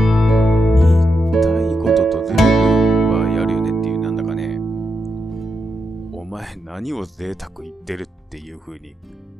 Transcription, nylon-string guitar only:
Already playing: A3
0.28 E4 A4 C#5
0.81 E3
1.33 E4 A4 C#5
1.86 E4 A4 C#5
2.29 A2
2.34 E3
2.38 A3
2.43 C#4
2.47 E4

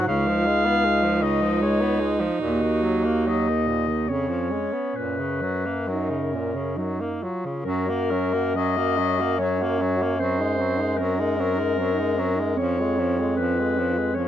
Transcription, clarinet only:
0.08 F5
1.22 D#5
1.62 C#5
2.40 F#4
3.29 D#5
4.09 C#5
4.96 B4
5.89 A#4
7.64 A#4
8.56 D#5
9.39 C#5
10.19 C5
10.97 A#4
12.57 C#5
13.37 B4
14.15 C#5

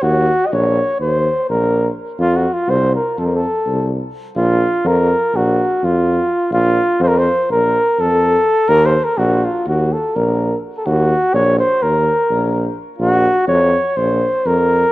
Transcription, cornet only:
0.03 F#4
0.47 D#5
0.53 C#5
1.01 C5
1.50 A#4
2.20 F4
2.36 F#4
2.54 F4
2.70 C5
2.95 A#4
3.19 A4
3.26 A#4
3.36 A4
4.38 F4
4.87 A#4
5.36 F#4
5.84 F4
6.53 F4
7.02 C5
7.08 A#4
7.18 C5
7.52 A#4
8.01 A4
8.69 A#4
8.86 C5
9.04 A#4
9.18 F#4
9.45 F4
9.68 F#4
9.93 A4
10.16 A#4
10.78 A4
10.86 F#4
11.34 C#5
11.59 C5
11.83 A#4
12.99 F#4
13.48 C#5
13.97 C5
14.46 A#4

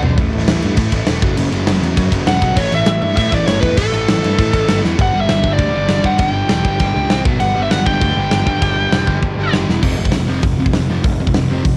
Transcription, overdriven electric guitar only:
0.04 D3 A3 D4
0.18 A2 E3 A3
0.34 A2 E3 A3
0.48 A2 E3 A3
0.62 A2 E3 A3
0.77 A2 E3 A3
0.93 A2 E3 A3
1.07 A2 E3 A3
1.22 F#2 C#3 F#3
1.37 F#2 C#3 F#3
1.52 F#2 C#3 F#3
1.68 F#2 C#3 F#3
1.83 F#2 C#3 F#3
1.98 F#2 C#3 F#3
2.12 F#2 C#3 F#3
2.27 F#2 C#3 F#3
2.42 F#2 C#3 F#3
2.56 A2 E3 A3
2.72 A2 E3 A3
2.87 A2 E3 A3
3.02 A2 E3 A3
3.16 A2 E3 A3
3.32 A2 E3 A3
3.47 A2 E3 A3
3.62 A2 E3 A3
3.78 A2 E3 A3
3.93 A2 E3 A3
4.08 A2 E3 A3
4.22 A2 E3 A3
4.39 A2 E3 A3
4.54 A2 E3 A3
4.68 A2 E3 A3
4.83 A2 E3 A3
4.97 G2 D3 G3
5.14 G2 D3 G3
5.27 G2 D3 G3
5.43 G2 D3 G3
5.58 G2 D3 G3
5.73 G2 D3 G3
5.87 G2 D3 G3
6.02 G2 D3 G3
6.17 G2 D3 G3
6.33 G2 D3 G3
6.48 G2 D3 G3
6.63 G2 D3 G3
6.79 G2 D3 G3
6.94 G2 D3 G3
7.10 C3 G3 C4
7.25 B2 F#3 B3
7.39 G2 D3 G3
7.55 G2 D3 G3
7.70 G2 D3 G3
7.86 G2 D3 G3
8.01 G2 D3 G3
8.17 G2 D3 G3
8.31 G2 D3 G3
8.47 G2 D3 G3
8.62 G2 D3 G3
8.77 G2 D3 G3
8.93 G2 D3 G3
9.08 G2 D3 G3
9.24 G2 D3 G3
9.40 G2 D3 G3
9.54 G2 D3 G3
9.69 E2 B2 E3
9.83 F2 C3 F3
9.99 F2 C3
10.14 F2 C3
10.28 F2 C3 F3
10.44 F2 C3
10.60 F2 C3
10.75 F2 C3
10.90 F2 C3 F3
11.04 F2 C3
11.21 F2 C3
11.36 F2 C3
11.50 F2 C3 F3
11.65 F2 C3

